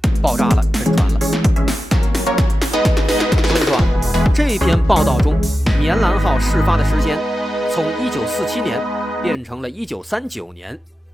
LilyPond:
<<
  \new Staff \with { instrumentName = "Supersaw synth" } { \time 4/4 \key gis \minor \tempo 4 = 128 <e gis b gis' b'>8. <e gis b gis' b'>8 r8 <e gis cis' gis' cis''>8. <e gis cis' gis' cis''>8. <e gis cis' gis' e''>16 r8 | <fis ais cis' ais' cis''>8. <fis ais cis' ais' cis''>8 r8 <gis b dis' b' dis''>8. <gis b dis' b' dis''>8. <gis b dis' b' gis''>16 r8 | <e gis b gis' b'>8. <e gis b gis' b'>8 r8 <e gis cis' gis' cis''>8. <e gis cis' gis' cis''>8. <e gis cis' gis' e''>16 r8 | <gis b dis' b' dis''>1~ |
<gis b dis' b' dis''>1 | }
  \new Staff \with { instrumentName = "Detuned saw bass" } { \clef bass \time 4/4 \key gis \minor r1 | r1 | e,,8. e,,16 r8. cis,8. cis,8. cis,8. | gis,,2. r4 |
r1 | }
  \new DrumStaff \with { instrumentName = "Drums" } \drummode { \time 4/4 <hh bd sn>16 hh16 hho16 hh16 <hh bd>16 hh16 <hho sn>16 hh16 <hh bd sn>16 hh16 hho16 <hh sn>16 <hh bd>16 hh16 <hho sn>8 | <hh bd sn>16 hh16 <hho sn>16 hh16 <hh bd sn>16 hh16 <hho sn>16 hh16 <hh bd sn>16 <hh sn>16 <hho sn>16 <hh sn>16 <hh bd sn>32 sn32 <hh sn>32 sn32 <hho sn>32 sn32 sn32 sn32 | bd8 hho8 bd8 hho8 bd8 hho8 bd8 hho8 | <bd sn>4 r4 r4 r4 |
r4 r4 r4 r4 | }
>>